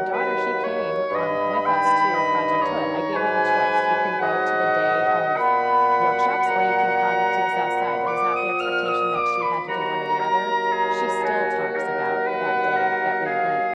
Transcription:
0.00 0.61 F#3 medium
0.00 0.60 F#5 medium
0.00 0.61 F#5 medium
0.12 1.00 D#2 medium
0.12 0.65 B4 medium
0.63 1.12 F#3 medium
0.63 1.16 C#5 medium
1.10 1.99 G2 loud
1.10 2.63 B5 loud
1.15 1.67 D#5 medium
1.65 2.62 D#3 medium
1.65 2.16 G5 medium
2.10 3.01 G2 medium
2.14 2.64 D#5 medium
2.61 3.14 D#3 medium
2.61 3.18 C#5 medium
2.61 3.15 A#5 medium
2.61 3.15 A#5 loud
3.13 4.08 G#2 medium
3.13 3.66 F#3 medium
3.13 4.21 B4 medium
3.13 4.19 G#5 loud
3.13 4.21 G#5 loud
3.69 4.76 F#3 medium
4.19 5.23 G#2 medium
4.19 5.38 D#5 medium
4.19 5.38 F#5 medium
4.19 5.38 F#5 loud
4.79 5.36 F#3 medium
5.36 6.34 A#2 medium
5.36 9.16 F#5 medium
5.36 6.48 B5 loud
5.36 6.45 B5 loud
5.92 6.97 F#3 medium
6.46 7.41 A#2 medium
6.46 7.50 A#5 medium
6.46 7.83 A#5 loud
7.00 7.53 F#3 medium
7.53 8.49 A#2 medium
7.53 8.07 F3 medium
7.80 8.08 B5 medium
7.80 8.09 B5 medium
8.07 9.13 F3 medium
8.07 8.34 D6 medium
8.07 8.35 D6 medium
8.33 8.62 D#6 medium
8.33 8.61 D#6 loud
8.60 9.55 A#2 medium
8.60 8.90 F6 medium
8.60 8.88 F6 medium
8.86 9.16 D#6 medium
8.86 9.17 D#6 loud
9.14 9.68 F3 medium
9.14 9.43 D6 medium
9.14 9.44 D6 loud
9.41 9.66 B5 medium
9.41 9.68 B5 medium
9.67 13.72 D#2 medium
9.67 11.71 F#3 medium
9.67 10.21 F#4 medium
9.67 11.24 A#5 medium
9.67 11.23 A#5 loud
10.19 10.74 A#4 medium
10.72 11.26 G#4 medium
11.21 11.78 F#4 medium
11.21 11.56 G#5 medium
11.74 13.72 F#3 medium
11.74 12.29 A#4 medium
11.74 13.27 F#5 loud
11.74 13.28 F#5 medium
12.27 12.78 B4 medium
12.77 13.25 A#4 medium
13.25 13.74 G#4 medium
13.25 13.74 F5 medium

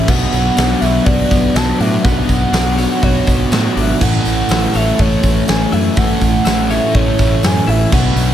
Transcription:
0.00 0.11 C#5 medium
0.00 0.10 E5 loud
0.07 0.24 B1 loud
0.07 0.85 B2 medium
0.07 0.84 F#3 loud
0.07 1.30 B3 medium
0.07 0.83 B3 loud
0.07 0.82 D4 loud
0.07 0.81 F#4 loud
0.07 0.82 F#5 loud
0.07 kick loud
0.07 crash loud
0.07 tambourine medium
0.32 0.49 B1 loud
0.32 open hi-hat medium
0.32 tambourine medium
0.57 0.73 B1 medium
0.57 1.77 D4 medium
0.57 snare loud
0.57 open hi-hat medium
0.57 tambourine loud
0.81 0.98 B1 medium
0.81 2.04 F#3 medium
0.81 2.04 B3 medium
0.81 2.03 D4 medium
0.81 2.03 F#4 medium
0.81 1.05 E5 loud
0.81 open hi-hat medium
0.81 tambourine medium
0.85 2.03 B2 medium
1.05 1.23 B1 medium
1.05 1.53 F#4 medium
1.05 1.57 D5 loud
1.05 kick loud
1.05 open hi-hat medium
1.31 1.47 B1 medium
1.31 2.03 B3 medium
1.31 kick medium
1.31 open hi-hat medium
1.31 tambourine medium
1.54 1.71 B1 medium
1.54 2.78 F#4 medium
1.54 1.82 A5 loud
1.54 snare loud
1.54 open hi-hat medium
1.54 tambourine loud
1.79 1.96 A2 loud
1.79 2.51 D4 medium
1.79 2.05 E5 loud
1.79 open hi-hat medium
2.04 2.21 B1 medium
2.04 2.77 B2 medium
2.04 2.77 F#3 medium
2.04 3.26 B3 medium
2.04 2.78 B3 loud
2.04 2.77 D4 medium
2.04 3.05 F#5 loud
2.04 kick loud
2.04 open hi-hat medium
2.04 tambourine medium
2.08 2.76 F#4 loud
2.29 2.45 B1 medium
2.29 kick medium
2.29 open hi-hat medium
2.29 tambourine medium
2.52 2.85 B1 medium
2.52 3.75 D4 medium
2.52 snare loud
2.52 open hi-hat medium
2.52 tambourine loud
2.77 4.00 B2 medium
2.77 4.00 F#3 medium
2.77 4.00 B3 medium
2.77 4.00 D4 medium
2.77 3.99 F#4 medium
2.77 4.51 C#5 medium
2.77 open hi-hat medium
2.77 tambourine medium
3.02 3.19 B1 loud
3.02 3.51 F#4 medium
3.02 3.52 C#5 loud
3.02 kick loud
3.02 open hi-hat medium
3.27 3.43 B1 medium
3.27 4.01 B3 medium
3.27 kick loud
3.27 open hi-hat medium
3.27 tambourine medium
3.51 3.67 A2 loud
3.51 4.01 F#4 medium
3.51 snare loud
3.51 open hi-hat medium
3.51 tambourine loud
3.76 3.92 G#1 loud
3.76 4.01 D4 medium
3.76 4.04 E5 medium
3.76 open hi-hat medium
4.00 4.17 A1 loud
4.00 4.77 A2 medium
4.00 4.76 E3 loud
4.00 4.75 A3 loud
4.00 4.74 C#4 loud
4.00 4.73 A4 medium
4.00 4.78 F#5 medium
4.00 kick loud
4.00 tambourine medium
4.00 crash loud
4.25 4.42 A1 medium
4.25 open hi-hat medium
4.25 tambourine medium
4.49 4.66 A1 medium
4.49 5.71 E4 medium
4.49 snare loud
4.49 open hi-hat medium
4.49 tambourine loud
4.73 4.91 A1 loud
4.73 5.95 A2 medium
4.73 5.96 E3 medium
4.73 5.96 A3 medium
4.73 5.99 C#4 medium
4.73 5.95 A4 medium
4.73 6.70 C#5 medium
4.73 5.02 E5 loud
4.73 open hi-hat medium
4.73 tambourine medium
4.99 5.15 A1 loud
4.99 5.49 C#5 medium
4.99 kick loud
4.99 open hi-hat medium
5.23 5.39 A1 medium
5.23 kick medium
5.23 open hi-hat medium
5.23 tambourine medium
5.48 5.64 A1 medium
5.48 5.75 G#5 loud
5.48 snare loud
5.48 open hi-hat medium
5.48 tambourine loud
5.72 5.88 F#2 loud
5.72 6.44 E4 medium
5.72 5.99 E5 medium
5.72 open hi-hat medium
5.96 6.13 A1 medium
5.96 6.68 A2 medium
5.96 6.69 E3 loud
5.96 6.69 A3 medium
5.96 6.70 C#4 medium
5.96 6.68 A4 loud
5.96 6.70 F#5 loud
5.96 kick loud
5.96 open hi-hat medium
5.96 tambourine medium
6.21 6.37 A1 medium
6.21 kick medium
6.21 open hi-hat medium
6.21 tambourine medium
6.45 6.78 A1 medium
6.45 7.66 E4 medium
6.45 snare loud
6.45 open hi-hat medium
6.45 tambourine loud
6.69 7.92 A2 medium
6.69 7.92 E3 medium
6.69 7.91 A3 medium
6.69 7.95 C#4 medium
6.69 7.90 A4 medium
6.69 7.96 C#5 medium
6.69 6.96 E5 loud
6.69 open hi-hat medium
6.69 tambourine medium
6.94 7.11 A1 loud
6.94 7.46 C#5 medium
6.94 kick loud
6.94 open hi-hat medium
7.18 7.35 A1 loud
7.18 kick medium
7.18 open hi-hat medium
7.18 tambourine medium
7.43 7.59 F#2 medium
7.43 7.70 G#5 loud
7.43 snare loud
7.43 open hi-hat medium
7.43 tambourine loud
7.67 7.83 A1 loud
7.67 7.92 E4 medium
7.67 7.93 E5 loud
7.67 open hi-hat medium
7.92 8.08 B1 medium
7.92 8.33 B2 loud
7.92 8.33 F#3 medium
7.92 8.33 B3 medium
7.92 8.33 B3 loud
7.92 8.33 D4 loud
7.92 8.33 F#4 loud
7.92 8.33 F#5 loud
7.92 kick loud
7.92 tambourine medium
7.92 crash loud
8.15 8.32 B1 loud
8.15 open hi-hat medium
8.15 tambourine medium

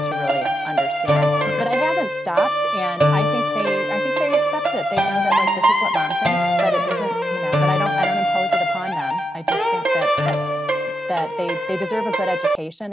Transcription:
0.00 1.07 D3 medium
0.00 0.13 D5 medium
0.00 0.24 D5 medium
0.11 0.29 G5 medium
0.27 0.43 F5 medium
0.27 0.44 F5 medium
0.41 0.79 G5 medium
0.41 0.75 G5 medium
0.77 0.91 F5 medium
0.77 1.07 F5 medium
0.92 1.07 F5 medium
1.07 2.99 D3 medium
1.07 1.18 D5 medium
1.07 1.21 D5 medium
1.16 1.23 F5 medium
1.22 1.44 D5 medium
1.22 1.40 D5 medium
1.41 1.71 C5 medium
1.71 2.17 C5 medium
1.71 2.18 C5 medium
2.35 2.96 D5 loud
2.35 2.97 D5 medium
2.98 4.98 D3 medium
2.98 3.66 D5 loud
2.98 3.55 D5 medium
3.59 3.66 D5 medium
3.65 4.30 C5 loud
3.65 4.13 C5 medium
4.16 4.32 C5 medium
4.30 4.66 D5 medium
4.30 4.64 D5 medium
4.64 4.99 F5 medium
4.64 4.96 F5 medium
4.97 6.91 G3 medium
4.97 5.34 G5 medium
4.97 5.29 G5 medium
5.32 5.47 C6 medium
5.32 5.49 C6 loud
5.47 5.62 A#5 medium
5.47 5.66 A#5 medium
5.64 5.93 C6 medium
5.64 5.97 C6 loud
5.95 6.09 G5 medium
5.95 6.12 G5 medium
6.10 6.26 G5 medium
6.10 6.29 G5 loud
6.25 8.18 F3 medium
6.25 6.56 F5 medium
6.25 6.61 F5 loud
6.59 6.89 D5 medium
6.59 6.92 D5 loud
6.91 7.24 A#4 medium
6.91 7.51 A#4 medium
7.22 7.55 C5 medium
7.53 9.50 D3 medium
7.53 7.99 D5 medium
7.53 7.87 D5 loud
7.86 8.04 G5 loud
8.03 8.51 F5 loud
8.03 8.49 F5 medium
8.51 8.82 F5 medium
8.51 8.83 F5 medium
8.85 8.95 G5 medium
8.93 9.03 A#5 medium
9.01 9.12 G5 medium
9.10 9.20 A#5 medium
9.18 9.20 G5 medium
9.48 9.83 A#4 medium
9.48 9.82 G5 loud
9.52 9.83 A#4 loud
9.85 10.01 C5 medium
9.85 10.03 C5 medium
10.02 10.17 D5 medium
10.02 10.18 D5 medium
10.17 12.13 D3 soft
10.17 10.32 D5 medium
10.21 10.27 D5 medium
10.26 10.35 F5 medium
10.33 10.66 D5 medium
10.33 10.72 D5 medium
10.69 11.14 C5 medium
10.69 11.18 C5 medium
11.17 11.53 A#4 medium
11.17 11.47 A#4 medium
11.49 12.10 C5 medium
11.49 11.84 C5 medium
11.82 12.17 A#4 medium
12.13 12.44 C5 medium
12.13 12.48 C5 medium
12.44 12.55 D5 medium

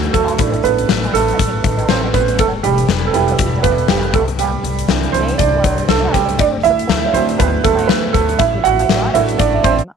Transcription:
0.00 0.42 F#3 medium
0.00 0.15 A3 medium
0.00 0.39 D4 soft
0.00 0.40 E4 soft
0.00 0.41 F#4 medium
0.00 0.13 A4 medium
0.00 closed hi-hat soft
0.13 0.35 D2 medium
0.13 0.37 A3 medium
0.13 0.65 A4 medium
0.13 kick medium
0.13 closed hi-hat medium
0.28 closed hi-hat soft
0.38 0.60 A1 medium
0.38 1.10 A3 soft
0.38 1.10 D4 soft
0.38 1.11 E4 soft
0.38 kick medium
0.38 closed hi-hat medium
0.54 closed hi-hat soft
0.64 0.84 A1 medium
0.64 1.11 B3 medium
0.64 1.15 B4 medium
0.64 closed hi-hat medium
0.79 closed hi-hat soft
0.89 1.09 A1 medium
0.89 snare medium
1.04 closed hi-hat soft
1.13 1.34 A1 medium
1.13 1.86 A3 medium
1.13 1.91 A4 medium
1.13 closed hi-hat medium
1.28 closed hi-hat soft
1.39 1.60 A1 medium
1.39 kick medium
1.39 closed hi-hat medium
1.64 1.85 A1 medium
1.64 kick medium
1.64 closed hi-hat medium
1.79 closed hi-hat soft
1.88 2.09 A1 medium
1.88 2.13 C4 medium
1.88 2.15 C5 medium
1.88 snare medium
2.14 2.39 A1 medium
2.14 2.38 B3 medium
2.14 2.37 B4 medium
2.14 kick medium
2.14 snare soft
2.14 closed hi-hat medium
2.28 closed hi-hat soft
2.39 2.59 E1 medium
2.39 2.46 A3 medium
2.39 2.45 A4 medium
2.39 kick medium
2.39 closed hi-hat medium
2.63 2.84 E1 medium
2.63 3.05 G3 medium
2.63 3.09 G4 medium
2.63 closed hi-hat medium
2.78 closed hi-hat soft
2.89 3.09 E1 medium
2.89 snare medium
3.07 3.14 A4 medium
3.13 3.35 E1 medium
3.13 3.61 G3 medium
3.13 3.63 B3 soft
3.13 3.86 E4 medium
3.13 3.65 G4 medium
3.13 closed hi-hat medium
3.28 closed hi-hat soft
3.39 3.60 E1 medium
3.39 kick medium
3.39 closed hi-hat medium
3.63 3.84 E1 medium
3.63 3.70 B3 medium
3.63 3.69 B4 medium
3.63 kick medium
3.63 closed hi-hat medium
3.78 closed hi-hat soft
3.88 4.10 E1 medium
3.88 4.13 G3 medium
3.88 4.15 G4 medium
3.88 snare medium
4.03 closed hi-hat soft
4.13 4.55 C2 medium
4.13 4.21 A3 medium
4.13 4.20 A4 medium
4.13 kick medium
4.13 closed hi-hat medium
4.28 closed hi-hat soft
4.39 5.11 G3 medium
4.39 5.10 G4 medium
4.39 closed hi-hat medium
4.64 4.84 C2 medium
4.64 closed hi-hat medium
4.79 closed hi-hat soft
4.88 5.09 C2 medium
4.88 5.23 E3 soft
4.88 5.13 C4 soft
4.88 5.24 D4 soft
4.88 snare medium
5.03 closed hi-hat soft
5.12 5.34 C2 medium
5.12 5.37 C4 medium
5.12 5.36 C5 medium
5.12 closed hi-hat medium
5.28 closed hi-hat soft
5.38 5.60 C2 medium
5.38 5.86 D4 medium
5.38 5.90 D5 medium
5.38 kick medium
5.38 closed hi-hat medium
5.64 5.84 C2 medium
5.64 kick medium
5.64 closed hi-hat medium
5.78 closed hi-hat soft
5.88 6.09 C2 medium
5.88 6.13 A3 medium
5.88 6.15 A4 medium
5.88 snare medium
6.13 6.35 C2 medium
6.13 6.37 G3 medium
6.13 6.37 G4 medium
6.13 kick medium
6.13 snare soft
6.13 closed hi-hat medium
6.29 closed hi-hat soft
6.39 6.60 D2 medium
6.39 6.46 D4 medium
6.39 6.44 D5 medium
6.39 kick loud
6.39 closed hi-hat medium
6.63 6.85 D2 medium
6.63 7.11 E4 medium
6.63 7.10 E5 medium
6.63 closed hi-hat medium
6.79 closed hi-hat soft
6.89 7.09 D2 medium
6.89 snare medium
7.14 7.34 D2 medium
7.14 7.48 F#3 soft
7.14 7.21 C4 medium
7.14 7.49 D4 soft
7.14 7.49 E4 soft
7.14 7.19 C5 medium
7.14 closed hi-hat medium
7.29 closed hi-hat soft
7.39 7.60 D2 medium
7.39 7.63 B3 medium
7.39 7.65 B4 medium
7.39 kick medium
7.39 closed hi-hat medium
7.64 7.85 D2 medium
7.64 7.88 A3 medium
7.64 7.90 A4 medium
7.64 kick medium
7.64 closed hi-hat medium
7.79 closed hi-hat soft
7.88 8.09 D2 medium
7.88 8.13 B3 medium
7.88 8.14 B4 medium
7.88 snare medium
8.13 8.35 D2 medium
8.13 8.20 A3 medium
8.13 8.19 A4 medium
8.13 kick medium
8.13 closed hi-hat medium
8.29 closed hi-hat soft
8.39 8.60 A1 medium
8.39 8.63 E4 medium
8.39 8.65 E5 medium
8.39 kick loud
8.39 closed hi-hat medium
8.64 8.85 A1 medium
8.64 9.11 F#4 medium
8.64 9.15 F#5 medium
8.64 closed hi-hat medium
8.79 closed hi-hat soft
8.89 9.10 A1 medium
8.89 snare medium
9.14 9.35 A1 medium
9.14 9.85 A3 soft
9.14 9.38 D4 soft
9.14 9.21 E4 medium
9.14 9.20 E5 medium
9.14 closed hi-hat medium
9.29 closed hi-hat soft
9.39 9.60 A1 medium
9.39 9.63 D4 medium
9.39 9.65 D5 medium
9.39 kick medium
9.39 closed hi-hat medium
9.64 9.85 A1 medium
9.64 9.85 C4 medium
9.64 9.85 C5 medium
9.64 kick medium
9.64 closed hi-hat medium
9.79 closed hi-hat soft

